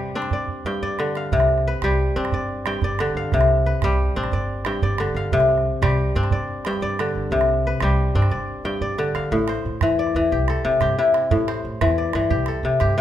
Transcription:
0.00 0.37 C3 medium
0.00 0.37 G3 medium
0.00 1.24 G4 medium
0.00 0.21 B4 medium
0.00 0.16 F5 medium
0.15 1.73 C4 medium
0.15 1.84 D4 medium
0.22 calabash click medium
0.31 0.82 D5 medium
0.31 calabash thump medium
0.48 calabash thump soft
0.65 1.38 G2 medium
0.65 1.59 G5 medium
0.65 calabash thump soft
0.82 1.93 D5 medium
0.82 calabash thump soft
0.99 1.38 D3 medium
0.99 calabash click medium
1.15 2.17 F5 medium
1.15 calabash click medium
1.32 1.70 C2 medium
1.32 2.38 C3 medium
1.32 calabash thump medium
1.32 calabash click soft
1.40 calabash click soft
1.48 calabash click soft
1.58 calabash click soft
1.67 2.22 B4 medium
1.82 2.08 C2 medium
1.82 2.38 G3 medium
1.82 3.25 G4 medium
1.82 calabash thump medium
1.82 calabash click medium
2.16 2.29 G2 medium
2.16 3.72 C4 medium
2.16 3.84 D4 medium
2.16 calabash click soft
2.25 calabash click medium
2.32 2.71 G1 medium
2.32 2.84 D5 medium
2.32 calabash thump medium
2.41 calabash click soft
2.66 3.38 G2 medium
2.66 3.60 G5 medium
2.66 calabash click medium
2.82 3.08 G1 medium
2.82 3.95 D5 medium
2.82 calabash thump medium
2.91 calabash click soft
2.99 3.38 D3 medium
2.99 calabash click medium
3.15 3.28 G1 medium
3.15 4.17 F5 medium
3.32 3.71 C2 medium
3.32 4.38 C3 medium
3.32 calabash thump medium
3.32 calabash click soft
3.41 calabash click soft
3.48 calabash click soft
3.57 calabash click soft
3.66 4.22 B4 medium
3.82 4.08 C2 loud
3.82 4.38 G3 medium
3.82 5.26 G4 medium
3.82 calabash thump medium
3.82 calabash click medium
4.16 4.29 A1 loud
4.16 5.96 C4 medium
4.16 5.85 D4 medium
4.16 calabash click soft
4.24 calabash click soft
4.32 4.70 G1 medium
4.32 4.83 D5 medium
4.32 calabash thump medium
4.40 calabash click soft
4.65 5.38 G2 medium
4.65 5.60 G5 medium
4.65 calabash click medium
4.82 5.08 G1 loud
4.82 5.94 D5 medium
4.82 calabash thump medium
4.91 calabash click soft
4.98 5.38 D3 medium
4.98 calabash click medium
5.14 5.28 G1 medium
5.14 6.16 F5 medium
5.32 5.70 C2 medium
5.32 6.37 C3 medium
5.32 calabash thump medium
5.32 calabash click soft
5.40 calabash click soft
5.49 calabash click soft
5.58 calabash click soft
5.82 6.07 C2 loud
5.82 6.37 G3 medium
5.82 7.24 G4 medium
5.82 calabash thump medium
5.82 calabash click medium
6.15 6.28 G2 loud
6.15 7.73 C4 medium
6.15 7.84 D4 medium
6.15 calabash click soft
6.24 calabash click medium
6.31 6.70 G1 medium
6.31 6.82 D5 medium
6.31 calabash thump medium
6.40 calabash click soft
6.65 7.37 G2 medium
6.65 7.59 G5 medium
6.65 calabash click medium
6.81 7.07 G1 medium
6.81 7.93 D5 medium
6.81 calabash thump medium
6.90 calabash click soft
6.99 7.37 D3 medium
6.99 calabash click medium
7.15 7.28 G1 medium
7.31 7.69 C2 medium
7.31 8.37 C3 medium
7.31 calabash thump medium
7.31 calabash click soft
7.41 calabash click medium
7.49 calabash click soft
7.65 8.21 B4 medium
7.65 calabash click soft
7.80 8.07 C2 medium
7.80 8.37 G3 medium
7.80 9.24 G4 medium
7.80 calabash thump medium
7.80 calabash click medium
8.15 8.28 G2 loud
8.15 9.95 C4 medium
8.15 9.84 D4 medium
8.22 calabash click soft
8.30 8.70 G1 medium
8.30 8.81 D5 medium
8.30 calabash thump medium
8.39 calabash click soft
8.48 calabash thump soft
8.64 9.37 G2 medium
8.64 9.58 G5 medium
8.64 calabash thump soft
8.81 9.07 G1 medium
8.81 9.92 D5 medium
8.81 calabash thump soft
8.98 9.37 D3 medium
8.98 calabash click soft
9.15 9.28 G1 medium
9.15 9.89 F5 medium
9.15 calabash click medium
9.31 9.57 A1 medium
9.31 10.37 A2 medium
9.31 calabash thump medium
9.48 10.68 C5 medium
9.48 calabash click medium
9.65 9.78 A2 medium
9.81 10.08 E2 medium
9.81 10.15 E3 medium
9.81 calabash thump medium
9.81 calabash click medium
9.99 11.10 D5 medium
10.07 calabash click soft
10.15 10.33 E2 medium
10.15 10.37 E3 medium
10.31 10.57 C2 medium
10.31 10.81 G4 medium
10.31 calabash thump medium
10.48 11.81 A4 medium
10.48 calabash click medium
10.65 10.97 C3 medium
10.65 10.78 C3 medium
10.81 10.94 G2 medium
10.81 12.23 G4 medium
10.81 calabash thump medium
10.81 calabash click medium
10.98 11.36 C3 medium
10.98 12.55 E4 medium
11.14 calabash click medium
11.31 11.57 A1 medium
11.31 12.36 A2 medium
11.31 calabash thump medium
11.48 12.67 C5 medium
11.48 calabash click medium
11.65 11.77 A2 medium
11.81 12.07 E2 medium
11.81 12.14 E3 medium
11.81 calabash thump medium
11.81 calabash click medium
11.98 13.01 D5 medium
12.06 calabash click soft
12.13 12.32 G2 medium
12.13 12.36 E3 medium
12.13 calabash click medium
12.30 12.56 C2 medium
12.30 12.80 G4 medium
12.30 calabash thump medium
12.46 13.01 A4 medium
12.46 calabash click medium
12.63 12.76 C3 medium
12.63 12.96 C3 medium
12.80 12.94 G2 medium
12.80 13.01 G4 medium
12.80 calabash thump medium
12.80 calabash click medium

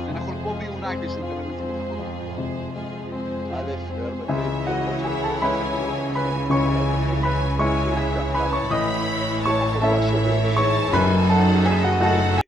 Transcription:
0.00 1.94 F2 soft
0.00 4.03 F2 soft
0.00 1.21 F4 soft
0.00 3.09 F5 soft
0.10 0.70 C3 soft
0.10 0.48 G#3 soft
0.10 0.47 G#4 soft
0.10 0.49 C5 soft
0.47 0.85 F3 soft
0.47 1.08 G#3 soft
0.47 0.86 F4 soft
0.47 0.87 G#4 soft
0.85 1.23 G#3 soft
0.85 1.45 C4 soft
0.85 1.23 G#4 soft
0.85 1.24 C5 soft
1.22 1.58 F3 soft
1.22 1.83 F4 soft
1.22 1.58 F4 soft
1.22 1.59 G#4 soft
1.60 1.99 G#3 soft
1.60 2.21 C4 soft
1.60 1.99 G#4 soft
1.60 1.98 C5 soft
1.99 4.25 F2 soft
1.99 2.37 F3 soft
1.99 2.37 F4 soft
1.99 2.37 G#4 soft
2.36 2.98 C3 soft
2.36 2.74 G#3 soft
2.36 2.75 G#4 soft
2.36 2.74 C5 soft
2.74 3.10 F3 soft
2.74 3.36 G#3 soft
2.74 3.10 F4 soft
2.74 3.10 G#4 soft
3.12 3.51 G#3 soft
3.12 3.74 C4 soft
3.12 3.51 G#4 soft
3.12 3.51 C5 soft
3.50 3.89 F3 soft
3.50 4.13 F4 soft
3.50 3.90 F4 soft
3.50 3.90 G#4 soft
3.89 4.28 G#3 soft
3.89 4.28 C4 soft
3.89 4.28 G#4 soft
3.89 4.29 C5 soft
4.28 8.67 C#2 soft
4.28 6.48 C#2 medium
4.28 8.67 C#3 soft
4.28 6.48 C#3 soft
4.28 6.48 E3 soft
4.28 6.48 E4 medium
4.28 4.65 G#4 soft
4.28 6.48 C#5 soft
4.28 4.64 E5 medium
4.28 4.64 E5 soft
4.28 4.64 G#5 medium
4.66 5.02 F#4 soft
4.66 5.04 D#5 soft
4.66 5.02 F#5 medium
5.04 5.23 G#4 soft
5.04 5.23 E5 medium
5.04 5.22 G#5 medium
5.23 5.42 A4 soft
5.23 5.42 F#5 soft
5.23 5.41 A5 medium
5.42 6.48 G#3 soft
5.42 6.48 C#4 soft
5.42 6.48 E4 soft
5.42 6.12 B4 soft
5.42 6.14 G#5 medium
5.42 6.11 B5 medium
6.15 6.50 B4 soft
6.15 6.50 G#5 medium
6.15 6.49 B5 medium
6.49 8.66 C#2 soft
6.49 8.66 C#3 medium
6.49 7.58 E3 soft
6.49 7.58 E4 soft
6.49 7.58 C#5 soft
6.49 7.21 C#5 soft
6.49 7.23 G#5 medium
6.49 7.21 G#5 soft
6.49 7.20 C#6 medium
7.23 7.58 B4 medium
7.23 7.58 G#5 medium
7.23 7.57 B5 medium
7.59 8.68 E3 medium
7.59 8.66 G#3 soft
7.59 8.67 C#4 soft
7.59 8.67 E4 medium
7.59 8.69 E4 medium
7.59 7.95 C#5 medium
7.59 8.70 C#5 medium
7.59 7.96 G#5 medium
7.59 7.95 G#5 medium
7.59 7.94 C#6 medium
7.97 8.31 G#4 soft
7.97 8.34 E5 medium
7.97 8.31 G#5 medium
8.32 8.52 B4 soft
8.32 8.51 G#5 medium
8.32 8.51 B5 medium
8.51 8.70 C#5 soft
8.51 8.70 A5 medium
8.51 8.70 C#6 medium
8.69 10.88 A1 medium
8.69 10.92 A1 medium
8.69 10.92 A2 medium
8.69 10.88 A2 medium
8.69 9.80 E3 medium
8.69 9.80 E4 medium
8.69 9.80 C#5 medium
8.69 9.41 D#5 medium
8.69 9.44 B5 medium
8.69 9.41 D#6 medium
9.43 9.80 C#5 medium
9.43 9.80 A5 medium
9.43 9.80 C#6 medium
9.80 10.91 E3 medium
9.80 10.88 A3 medium
9.80 10.88 C#4 soft
9.80 10.90 E4 medium
9.80 10.89 E4 medium
9.80 10.52 A4 medium
9.80 10.90 C#5 medium
9.80 10.54 E5 medium
9.80 10.52 A5 medium
9.84 10.53 E5 medium
10.56 10.91 C#5 medium
10.56 10.92 A5 medium
10.56 10.90 C#6 medium
10.92 12.41 F#1 medium
10.92 12.41 F#2 medium
10.92 12.01 F#3 medium
10.92 12.00 D#4 medium
10.92 11.99 A4 medium
10.92 11.27 B4 medium
10.92 11.28 G#5 medium
10.92 11.26 B5 medium
11.28 11.63 A4 medium
11.28 11.64 F#5 medium
11.28 11.62 A5 medium
11.64 11.82 G#4 medium
11.64 11.82 E5 medium
11.64 11.82 G#5 medium
11.82 12.00 F#4 medium
11.82 12.00 D#5 medium
11.82 12.00 F#5 medium
12.00 12.41 F#3 medium
12.00 12.41 A3 medium
12.00 12.41 D#4 medium
12.00 12.41 F#4 medium
12.00 12.41 A4 medium
12.00 12.35 A4 medium
12.00 12.36 F#5 medium
12.00 12.35 A5 medium
12.04 12.35 F#5 medium
12.35 12.41 E5 medium
12.35 12.41 G#5 medium

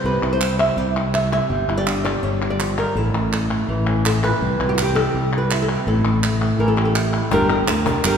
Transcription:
0.00 0.19 C2 medium
0.00 0.41 G3 medium
0.00 0.23 E4 soft
0.00 0.31 C5 medium
0.04 1.48 C3 medium
0.04 0.69 B4 medium
0.22 0.68 C2 medium
0.22 0.95 E4 soft
0.22 clap soft
0.33 0.59 C5 medium
0.41 0.76 G3 medium
0.41 clap medium
0.59 0.78 E5 medium
0.59 clap soft
0.77 1.38 C2 medium
0.77 1.48 G3 medium
0.77 1.13 D5 loud
0.96 1.48 E4 soft
0.96 clap soft
1.14 1.31 E5 medium
1.14 clap medium
1.33 1.77 E5 medium
1.33 clap soft
1.50 1.65 G1 medium
1.50 2.77 G3 medium
1.68 2.14 G1 medium
1.68 1.77 E4 soft
1.68 clap soft
1.77 2.41 G4 soft
1.77 2.03 D5 medium
1.87 2.94 D4 medium
1.87 clap medium
2.05 2.23 D5 medium
2.05 clap soft
2.23 2.84 G1 medium
2.23 2.59 D3 medium
2.23 2.50 C#5 medium
2.42 2.94 G4 soft
2.42 clap soft
2.50 2.77 D5 medium
2.60 2.78 F3 medium
2.60 clap medium
2.78 2.96 G3 medium
2.78 2.97 A#4 medium
2.78 clap soft
2.95 3.11 A1 medium
2.95 4.04 A2 medium
2.95 3.87 A4 medium
3.14 3.60 A1 medium
3.14 clap soft
3.32 4.39 A3 soft
3.32 clap medium
3.51 clap soft
3.68 4.30 A1 medium
3.68 4.77 E3 medium
3.87 4.39 C#4 soft
3.87 clap soft
4.05 4.23 A2 medium
4.05 4.24 A4 medium
4.05 clap medium
4.23 4.41 A#2 medium
4.23 4.95 B4 loud
4.23 clap soft
4.41 4.56 C2 medium
4.41 5.85 C3 medium
4.60 5.06 C2 medium
4.60 5.50 E4 soft
4.60 clap soft
4.69 4.74 G4 medium
4.74 5.13 G3 medium
4.74 4.82 F#4 medium
4.74 clap medium
4.82 5.32 G4 medium
4.95 5.37 A4 loud
4.95 clap soft
5.14 5.76 C2 medium
5.14 5.85 G3 medium
5.33 clap soft
5.38 5.62 B4 medium
5.51 5.68 E4 soft
5.51 clap medium
5.62 5.87 A4 medium
5.69 5.85 E4 soft
5.69 clap soft
5.75 5.87 G4 medium
5.87 6.02 A1 medium
5.87 7.32 A2 medium
5.87 6.67 A4 medium
6.05 6.51 A1 medium
6.05 clap soft
6.23 7.30 A3 medium
6.23 clap medium
6.42 6.95 E4 soft
6.42 clap soft
6.59 7.21 A1 medium
6.59 7.30 E3 medium
6.59 6.69 A#4 medium
6.68 6.84 A4 medium
6.77 7.22 G4 medium
6.77 clap soft
6.85 7.31 A4 medium
6.95 7.30 E4 soft
6.95 clap medium
7.13 clap soft
7.31 7.63 G1 medium
7.31 7.49 G3 medium
7.31 7.50 D4 medium
7.31 7.50 G4 medium
7.31 7.49 A#4 medium
7.31 cajon bass loud
7.31 cajon slap soft
7.31 clap soft
7.50 7.66 D4 soft
7.50 7.66 G4 medium
7.50 7.67 A#4 medium
7.50 clap medium
7.67 7.84 D2 medium
7.67 muted nylon-string guitar stroke medium
7.67 cajon slap loud
7.67 clap medium
7.85 8.04 D4 soft
7.85 8.04 G4 soft
7.85 8.03 A#4 medium
7.85 cajon bass medium
7.85 clap soft
8.04 8.17 G1 loud
8.04 8.17 G3 medium
8.04 8.17 D4 medium
8.04 8.17 G4 medium
8.04 8.17 A#4 medium
8.04 clap medium

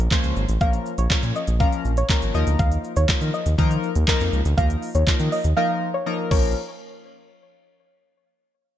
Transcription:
0.11 0.43 F3 medium
0.11 0.43 A#3 medium
0.11 0.43 C#4 medium
0.11 0.43 C5 loud
0.11 kick loud
0.11 clap loud
0.11 shaker medium
0.24 0.33 C#2 medium
0.24 closed hi-hat medium
0.24 shaker medium
0.36 0.45 G#1 medium
0.36 shaker medium
0.49 0.58 A1 medium
0.49 closed hi-hat medium
0.49 shaker medium
0.61 0.79 A#1 loud
0.61 0.92 F3 medium
0.61 0.92 A#3 medium
0.61 0.93 C#4 medium
0.61 0.93 A#4 medium
0.61 0.71 F5 loud
0.61 kick loud
0.61 shaker medium
0.73 closed hi-hat medium
0.73 shaker medium
0.86 shaker medium
0.98 1.07 A#1 loud
0.98 1.17 C#5 medium
0.98 closed hi-hat medium
0.98 shaker medium
1.10 1.16 A#2 soft
1.10 1.42 F3 medium
1.10 1.42 A#3 medium
1.10 1.42 C#4 medium
1.10 1.42 C#5 medium
1.10 kick loud
1.10 clap loud
1.10 shaker medium
1.23 1.32 A#2 loud
1.23 closed hi-hat medium
1.23 shaker medium
1.35 1.45 D#5 medium
1.35 shaker medium
1.47 1.66 A#1 medium
1.47 closed hi-hat medium
1.47 shaker medium
1.60 1.91 F3 medium
1.60 1.91 A#3 medium
1.60 1.92 C#4 medium
1.60 1.92 A#4 medium
1.60 1.70 F5 medium
1.60 kick loud
1.60 shaker medium
1.73 closed hi-hat medium
1.73 shaker medium
1.85 2.03 A#1 loud
1.85 shaker medium
1.97 2.07 C#5 medium
1.97 closed hi-hat medium
1.97 shaker medium
2.09 2.33 F3 medium
2.09 2.33 A#3 medium
2.09 2.34 C#4 medium
2.09 2.33 A#4 medium
2.09 kick loud
2.09 clap loud
2.09 shaker medium
2.22 2.31 G#1 medium
2.22 closed hi-hat medium
2.22 shaker medium
2.34 2.44 D#2 loud
2.34 2.94 F3 medium
2.34 2.94 A#3 medium
2.34 2.94 D#4 medium
2.34 2.94 A#4 medium
2.34 2.44 D#5 medium
2.34 shaker medium
2.47 2.56 D2 medium
2.47 closed hi-hat medium
2.47 shaker medium
2.59 2.78 D#2 loud
2.59 2.69 F5 loud
2.59 kick loud
2.59 shaker medium
2.72 closed hi-hat medium
2.72 shaker medium
2.84 shaker medium
2.96 3.06 D#2 loud
2.96 3.16 C#5 medium
2.96 closed hi-hat medium
2.96 shaker medium
3.08 3.14 D#3 soft
3.08 3.40 F3 medium
3.08 3.40 A#3 medium
3.08 3.40 D#4 medium
3.08 3.40 A#4 medium
3.08 kick loud
3.08 clap loud
3.08 shaker medium
3.21 3.30 D#3 medium
3.21 closed hi-hat medium
3.21 shaker medium
3.34 3.43 D#5 medium
3.34 shaker medium
3.46 3.55 D#2 medium
3.46 closed hi-hat medium
3.46 shaker medium
3.58 3.77 D#3 loud
3.58 3.90 F3 loud
3.58 3.90 A#3 medium
3.58 3.90 D#4 medium
3.58 3.90 A#4 loud
3.58 kick loud
3.58 shaker medium
3.71 closed hi-hat medium
3.71 shaker medium
3.83 shaker medium
3.96 4.05 D#2 loud
3.96 closed hi-hat medium
3.96 shaker medium
4.08 4.39 F3 medium
4.08 4.39 A#3 medium
4.08 4.39 D#4 medium
4.08 4.40 A#4 loud
4.08 kick loud
4.08 clap loud
4.08 shaker medium
4.20 4.30 F2 medium
4.20 closed hi-hat medium
4.20 shaker medium
4.33 4.42 C#2 medium
4.33 shaker medium
4.45 4.55 D2 medium
4.45 closed hi-hat medium
4.45 shaker medium
4.57 4.76 D#2 loud
4.57 4.89 F3 medium
4.57 4.89 A#3 medium
4.57 4.89 D#4 medium
4.57 4.89 A#4 medium
4.57 4.67 F5 loud
4.57 kick loud
4.57 shaker medium
4.70 closed hi-hat medium
4.70 shaker medium
4.82 open hi-hat medium
4.82 shaker medium
4.95 5.04 D#2 loud
4.95 5.14 C#5 medium
4.95 closed hi-hat medium
4.95 shaker medium
5.07 5.12 D#3 soft
5.07 5.38 F3 medium
5.07 5.39 A#3 medium
5.07 5.39 D#4 medium
5.07 5.39 A#4 medium
5.07 kick loud
5.07 clap loud
5.07 shaker medium
5.20 5.29 D#3 loud
5.20 closed hi-hat medium
5.20 shaker medium
5.32 5.42 D#5 medium
5.32 open hi-hat medium
5.32 shaker medium
5.44 5.54 D#2 medium
5.44 closed hi-hat medium
5.44 shaker medium
5.56 5.88 F3 medium
5.56 5.88 A#3 medium
5.56 5.88 D#4 medium
5.56 5.88 A#4 loud
5.56 5.66 F5 medium
5.94 6.04 C#5 medium
6.06 6.30 F3 medium
6.06 6.30 A#3 medium
6.06 6.31 D#4 medium
6.06 6.30 A#4 medium
6.31 6.54 A#1 loud
6.31 6.54 F3 medium
6.31 6.54 A#3 medium
6.31 6.54 C#4 medium
6.31 6.54 A#4 medium
6.31 6.54 C#5 medium
6.31 kick loud
6.31 crash medium

